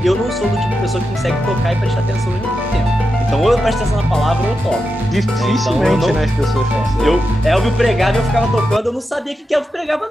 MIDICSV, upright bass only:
0, 0, Header, 1, 2, 480
1, 0, Start_track
1, 0, Key_signature, 0, "minor"
1, 0, Tempo, 285307
1, 1220, Time_signature, 4, 2, 24, 8
1, 14746, End_track
2, 0, Start_track
2, 0, Title_t, "Upright bass"
2, 0, Program_c, 0, 32
2, 20, Note_on_c, 0, 31, 97
2, 690, Note_off_c, 0, 31, 0
2, 737, Note_on_c, 0, 33, 86
2, 1847, Note_off_c, 0, 33, 0
2, 1936, Note_on_c, 0, 28, 97
2, 2607, Note_off_c, 0, 28, 0
2, 2638, Note_on_c, 0, 33, 93
2, 3757, Note_off_c, 0, 33, 0
2, 3848, Note_on_c, 0, 31, 94
2, 4522, Note_off_c, 0, 31, 0
2, 4566, Note_on_c, 0, 33, 92
2, 5680, Note_off_c, 0, 33, 0
2, 5768, Note_on_c, 0, 28, 92
2, 6442, Note_off_c, 0, 28, 0
2, 6489, Note_on_c, 0, 33, 87
2, 7602, Note_off_c, 0, 33, 0
2, 7686, Note_on_c, 0, 31, 95
2, 8361, Note_off_c, 0, 31, 0
2, 8404, Note_on_c, 0, 33, 94
2, 9520, Note_off_c, 0, 33, 0
2, 9594, Note_on_c, 0, 28, 100
2, 10275, Note_off_c, 0, 28, 0
2, 10329, Note_on_c, 0, 33, 88
2, 11443, Note_off_c, 0, 33, 0
2, 11539, Note_on_c, 0, 31, 100
2, 12209, Note_off_c, 0, 31, 0
2, 12253, Note_on_c, 0, 33, 100
2, 13367, Note_off_c, 0, 33, 0
2, 13463, Note_on_c, 0, 28, 94
2, 14133, Note_off_c, 0, 28, 0
2, 14182, Note_on_c, 0, 33, 96
2, 14746, Note_off_c, 0, 33, 0
2, 14746, End_track
0, 0, End_of_file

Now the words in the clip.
eu não sou do tipo de pessoa que consegue tocar e prestar atenção ao mesmo tempo. Então, ou eu presto atenção na palavra ou eu toco. Dificilmente, Então, eu não- né, as pessoas É, conseguem. eu, Elvio pregava e eu ficava tocando, eu não sabia o que que Elvio pregava,